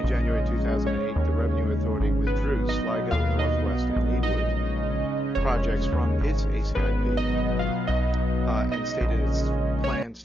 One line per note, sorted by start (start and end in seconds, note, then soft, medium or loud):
0.00 0.98 A#1 medium
0.00 2.26 C#3 medium
0.00 2.26 G#3 medium
0.00 2.26 C#4 medium
0.00 0.91 D#5 loud
0.86 1.67 C#5 medium
1.16 1.96 D#2 medium
2.00 2.80 G#1 loud
2.27 4.23 B2 medium
2.27 4.23 F#3 medium
2.27 4.23 B3 medium
2.27 2.71 B4 loud
2.69 3.13 D#5 loud
3.11 3.70 D#2 loud
3.11 3.40 F5 loud
3.39 4.20 D#5 loud
3.68 3.92 B1 medium
3.96 5.05 A#1 medium
4.23 6.74 C#3 medium
4.23 6.74 G#3 medium
4.23 6.74 C#4 medium
4.23 5.32 D#5 loud
5.35 5.89 F1 loud
5.35 6.16 C#5 medium
5.93 6.20 D#2 medium
6.21 6.73 G#1 medium
6.75 7.71 G#1 medium
6.75 8.71 B2 medium
6.75 8.71 F#3 medium
6.75 8.71 B3 medium
6.75 7.19 B4 loud
7.17 7.61 D#5 loud
7.59 7.89 F5 loud
7.87 8.69 B1 medium
7.87 8.68 D#5 loud
8.72 10.03 C#3 medium
8.72 10.03 G#3 medium
8.72 10.03 C#4 medium
8.72 9.88 D#5 loud
9.01 9.95 A#1 loud
9.84 10.03 C#5 medium